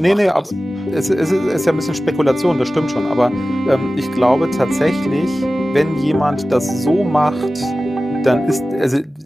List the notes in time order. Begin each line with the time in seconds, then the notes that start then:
0.51 G2 B3
0.68 B3
0.86 D4 G4
1.06 D3
1.23 D4
1.40 B3
1.58 C4 D4 G4
1.75 D3
1.93 B3
2.11 D3
2.28 D4 G4
2.46 B3
2.63 D4
2.81 D3
2.98 D4 G4
3.15 B3
3.32 G2 C4
3.49 C4
3.65 E4 G4
3.82 G3
4.01 C4
4.17 C4
4.35 E4 G4
4.52 G3
4.69 C4 D4
4.87 G3
5.05 C4 E4 G4
5.23 C4
5.42 C4 C5
5.58 G3
5.77 E4 G4
5.95 C4
6.13 G2 B3 G4 E5
6.33 G5
6.37 G4
6.52 D5
6.62 D3
6.69 G5
6.86 G4
7.06 B4
7.11 B4
7.24 B4
7.36 D4
7.43 G4
7.60 D3 G5
7.79 G5
7.85 G4
7.97 G4
8.10 D3
8.15 G5
8.32 G4 D5 F5
8.50 G4
8.57 B4
8.80 D4